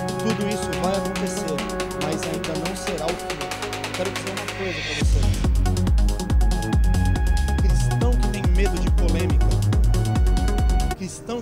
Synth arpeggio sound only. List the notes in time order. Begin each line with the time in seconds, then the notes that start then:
0.08 A3
0.30 F#3
0.41 F#3
0.62 G#3
0.73 F#3
0.84 A3
1.05 F#3
1.16 F#3
1.37 G#3
1.48 F#3
1.58 A3
1.80 F#3
1.91 F#3
2.12 G#3
2.23 F#3
2.34 A3
2.55 F#3
2.66 F#3
2.87 G#3
2.98 F#3
3.09 A3
3.30 F#3
3.41 F#3
3.62 G#3
3.73 F#3
3.84 A3
4.05 F#3
4.16 F#3
4.37 G#3
4.48 F#3
5.01 F#3
5.23 G#3
5.44 F#3
5.65 F#4
5.77 F#3
5.98 G#3
6.20 F#3
6.41 F#4
6.51 F#3
6.73 G#3
6.94 F#3
7.16 F#4
7.27 F#3
7.48 G#3
7.70 F#3
7.91 F#4
8.01 F#3
8.23 G#3
8.44 F#3
8.65 F#4
8.77 F#3
8.98 G#3
9.19 F#3
9.41 F#4
9.51 F#3
9.72 G#3
9.94 F#3
10.15 F#4
10.26 F#3
10.48 G#3
10.69 F#3
10.91 F#4